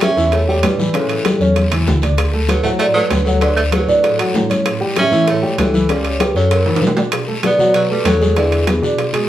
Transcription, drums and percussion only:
0.01 high bongo, high conga, high timbale, low timbale, short guiro
0.18 high bongo, short guiro
0.32 high bongo, high conga, high timbale, long guiro
0.49 high conga
0.63 high bongo, low bongo, high conga, high timbale, low timbale, short guiro
0.79 high bongo, high conga, short guiro
0.94 high bongo, high conga, high timbale, long guiro
1.09 high bongo, high conga, high timbale
1.25 high bongo, high conga, high timbale, low timbale, short guiro
1.41 high bongo, high conga, short guiro
1.56 high bongo, high conga, high timbale, long guiro
1.71 low conga, high timbale
1.87 high bongo, low bongo, low conga, low timbale, short guiro
2.02 high bongo, low conga, high timbale, short guiro
2.18 high bongo, high timbale, long guiro
2.33 high bongo, high conga
2.48 high bongo, high conga, high timbale, low timbale, short guiro
2.64 high bongo, short guiro
2.79 high bongo, high conga, high timbale, long guiro
2.95 high conga
3.10 high bongo, low bongo, high conga, high timbale, low timbale, short guiro
3.26 high bongo, high conga, short guiro
3.41 high bongo, high conga, high timbale, long guiro
3.57 high bongo, high timbale
3.72 high bongo, high conga, high timbale, low timbale, short guiro
3.88 high bongo, high conga, short guiro
4.03 high bongo, high conga, high timbale, long guiro
4.19 high conga, high timbale
4.34 high bongo, low bongo, high conga, low timbale, short guiro
4.50 high bongo, high conga, high timbale, short guiro
4.66 high bongo, high conga, high timbale, long guiro
4.81 high bongo, high conga
4.96 high bongo, high conga, high timbale, low timbale, short guiro
5.12 high bongo, short guiro
5.27 high bongo, high conga, high timbale, long guiro
5.44 high conga
5.58 high bongo, low bongo, high conga, high timbale, low timbale, short guiro
5.74 high bongo, high conga, short guiro
5.89 high bongo, high timbale, long guiro
6.05 high bongo, high timbale
6.20 high bongo, high conga, high timbale, low timbale, short guiro
6.36 high bongo, short guiro
6.51 high bongo, high conga, high timbale, long guiro
6.66 high conga, high timbale
6.76 high timbale
6.82 high bongo, low bongo, high conga, short guiro
6.87 low timbale
6.97 high bongo, low timbale, short guiro
7.12 high bongo, high conga, high timbale, long guiro
7.28 high bongo, high conga
7.43 high bongo, high conga, high timbale, low timbale, short guiro
7.59 high bongo, short guiro
7.74 high bongo, high conga, high timbale, long guiro
7.90 high conga
8.05 high bongo, low bongo, high conga, high timbale, low timbale, short guiro
8.21 high bongo, high conga, short guiro
8.36 high bongo, high conga, high timbale, long guiro
8.52 high bongo, high conga, high timbale
8.67 high bongo, high conga, high timbale, low timbale, short guiro
8.83 high bongo, high conga, short guiro
8.98 high bongo, high conga, high timbale, long guiro
9.14 high conga, high timbale

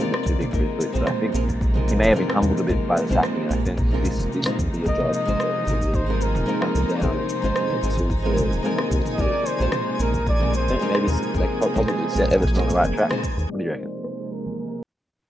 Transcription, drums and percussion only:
0.00 shaker
0.14 cross-stick
0.26 kick, shaker
0.41 mid tom, shaker
0.53 kick, shaker
0.81 shaker
0.95 shaker
1.07 cross-stick, mid tom, shaker
1.35 shaker
1.49 kick, low conga, shaker
1.61 kick, shaker
1.76 mid tom
1.88 high conga, shaker
2.03 low conga, shaker
2.16 shaker
2.30 cross-stick
2.42 mid tom, shaker
2.57 shaker
2.69 kick, shaker
2.97 shaker
3.11 mid tom, shaker
3.23 cross-stick, shaker
3.51 shaker
3.65 kick, low conga, shaker
3.77 kick, mid tom, shaker
4.05 kick, high conga, shaker
4.19 low conga, shaker
4.32 shaker
4.46 cross-stick, mid tom
4.59 kick, shaker
4.74 shaker
4.86 kick, shaker
5.00 mid tom
5.13 shaker
5.28 shaker
5.40 cross-stick, shaker
5.67 mid tom, shaker
5.81 kick, low conga, shaker
5.94 kick, shaker
6.21 high conga, shaker
6.35 mid tom, low conga, shaker
6.48 shaker
6.62 cross-stick
6.75 shaker
6.90 shaker
7.02 kick, mid tom, shaker
7.29 shaker
7.44 shaker
7.56 cross-stick, shaker
7.70 mid tom
7.83 shaker
7.97 kick, low conga, shaker
8.10 kick, shaker
8.37 kick, mid tom, high conga, shaker
8.51 low conga, shaker
8.65 shaker
8.78 cross-stick
8.91 kick, shaker
9.06 mid tom, shaker
9.18 kick, shaker
9.46 shaker
9.60 shaker
9.72 cross-stick, mid tom, shaker
10.00 shaker
10.14 kick, low conga, shaker
10.27 kick, shaker
10.41 mid tom
10.53 high conga, shaker
10.68 low conga, shaker
10.81 shaker
10.95 cross-stick
11.07 mid tom, shaker
11.23 shaker
11.34 kick, shaker
11.62 shaker
11.76 mid tom, shaker
11.88 cross-stick, shaker
12.16 shaker
12.30 kick, low conga, shaker
12.42 kick, mid tom, shaker
12.69 kick, high conga, shaker
12.84 low conga, shaker
12.97 shaker
13.11 cross-stick, mid tom
13.23 kick, shaker
13.38 shaker
14.04 cross-stick
14.32 shaker
14.46 low conga

